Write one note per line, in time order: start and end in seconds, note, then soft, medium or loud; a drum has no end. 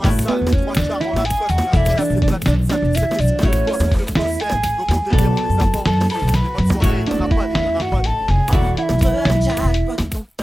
0.02 0.24 A1 medium
0.02 1.69 A3 medium
0.02 1.70 E4 medium
0.02 1.71 F#4 medium
0.02 1.71 C#5 medium
0.02 kick loud
0.02 closed hi-hat medium
0.28 0.53 B3 medium
0.28 0.55 B4 medium
0.28 closed hi-hat medium
0.41 0.60 E2 medium
0.53 0.77 C#4 medium
0.53 0.79 C#5 medium
0.53 kick medium
0.53 closed hi-hat medium
0.77 0.96 E2 medium
0.77 1.02 D4 medium
0.77 1.02 D5 medium
0.77 snare loud
0.77 closed hi-hat medium
1.01 1.25 E4 medium
1.01 1.27 E5 medium
1.01 snare soft
1.01 closed hi-hat medium
1.13 1.32 A1 medium
1.25 1.50 G#4 medium
1.25 1.52 G#5 loud
1.25 closed hi-hat medium
1.49 1.59 E2 medium
1.49 1.74 F#4 medium
1.49 1.74 F#5 medium
1.49 closed hi-hat medium
1.72 1.93 E1 medium
1.72 3.39 E3 medium
1.72 3.40 E4 medium
1.72 1.98 E4 medium
1.72 3.40 A4 medium
1.72 3.41 D5 medium
1.72 1.78 F#5 medium
1.72 kick loud
1.72 closed hi-hat medium
1.77 2.00 E5 medium
1.98 2.22 D4 medium
1.98 2.22 D5 medium
1.98 closed hi-hat medium
2.10 2.29 B1 medium
2.22 2.30 D4 medium
2.22 2.28 D5 medium
2.22 kick medium
2.22 closed hi-hat medium
2.46 2.65 B1 medium
2.46 2.54 D4 medium
2.46 2.53 D5 medium
2.46 snare medium
2.46 closed hi-hat medium
2.70 2.96 D4 medium
2.70 2.97 D5 medium
2.70 snare soft
2.70 closed hi-hat medium
2.82 3.02 E1 medium
2.95 3.20 E4 medium
2.95 3.22 E5 medium
2.95 closed hi-hat medium
3.19 3.29 B1 medium
3.19 3.44 D4 medium
3.19 3.46 D5 medium
3.19 closed hi-hat medium
3.41 3.62 A1 loud
3.41 5.08 A3 medium
3.41 3.92 C#4 medium
3.41 5.09 E4 medium
3.41 5.10 F#4 medium
3.41 3.49 E5 medium
3.41 kick loud
3.41 closed hi-hat medium
3.45 5.11 C#5 medium
3.45 3.92 C#5 medium
3.67 closed hi-hat medium
3.79 3.99 E2 medium
3.92 kick medium
3.92 closed hi-hat medium
4.15 4.35 E2 medium
4.15 4.41 E4 medium
4.15 4.42 E5 medium
4.15 snare medium
4.15 closed hi-hat medium
4.40 5.13 G#4 medium
4.40 5.13 G#5 medium
4.40 closed hi-hat medium
4.52 4.71 A1 medium
4.64 closed hi-hat medium
4.88 4.98 E2 medium
4.88 closed hi-hat medium
5.10 5.32 B1 medium
5.10 6.78 B3 medium
5.10 6.79 F#4 medium
5.10 6.80 A4 medium
5.10 5.82 A4 medium
5.10 5.82 A5 loud
5.10 kick loud
5.10 closed hi-hat medium
5.15 6.80 D5 medium
5.37 closed hi-hat medium
5.49 5.68 F#2 medium
5.61 kick medium
5.61 closed hi-hat medium
5.86 6.05 F#2 medium
5.86 6.09 A4 medium
5.86 6.09 A5 medium
5.86 snare medium
5.86 closed hi-hat medium
6.10 6.35 A4 medium
6.10 6.37 A5 medium
6.10 6.15 B5 medium
6.10 closed hi-hat medium
6.22 6.41 B1 medium
6.34 6.71 B4 medium
6.34 6.71 B5 medium
6.34 snare medium
6.34 closed hi-hat medium
6.58 6.68 F#2 medium
6.58 closed hi-hat medium
6.58 mid tom medium
6.70 floor tom medium
6.80 7.02 A1 medium
6.80 8.48 A3 medium
6.80 8.49 E4 medium
6.80 8.49 F#4 medium
6.80 kick loud
6.80 closed hi-hat medium
6.84 8.50 C#5 medium
7.06 7.30 D4 medium
7.06 7.30 D5 medium
7.06 closed hi-hat medium
7.19 7.38 E2 medium
7.31 7.77 E4 medium
7.31 7.83 E5 medium
7.31 kick medium
7.31 closed hi-hat medium
7.55 7.74 E2 medium
7.55 snare medium
7.55 closed hi-hat medium
7.80 8.06 F#4 medium
7.80 8.08 F#5 medium
7.80 snare soft
7.80 closed hi-hat medium
7.92 8.11 A1 medium
8.04 8.30 A4 medium
8.04 8.32 A5 medium
8.04 closed hi-hat medium
8.28 8.38 F1 medium
8.28 8.54 G#4 medium
8.28 8.54 G#5 medium
8.28 snare soft
8.28 closed hi-hat medium
8.51 8.72 E1 medium
8.51 10.16 E3 medium
8.51 10.16 E4 medium
8.51 8.76 F#4 medium
8.51 10.16 A4 medium
8.51 10.16 D5 medium
8.51 kick loud
8.51 closed hi-hat medium
8.55 8.77 F#5 loud
8.77 9.00 E4 medium
8.77 8.84 F#5 medium
8.77 closed hi-hat medium
8.83 9.00 E5 medium
8.90 9.08 B1 medium
9.01 9.24 E4 medium
9.01 9.25 E5 medium
9.01 kick medium
9.01 closed hi-hat medium
9.25 9.45 B1 medium
9.25 9.95 E4 medium
9.25 9.95 E5 medium
9.25 snare loud
9.25 closed hi-hat medium
9.50 snare soft
9.50 closed hi-hat medium
9.62 9.81 E1 medium
9.74 closed hi-hat medium
9.98 10.08 E2 medium
9.98 closed hi-hat medium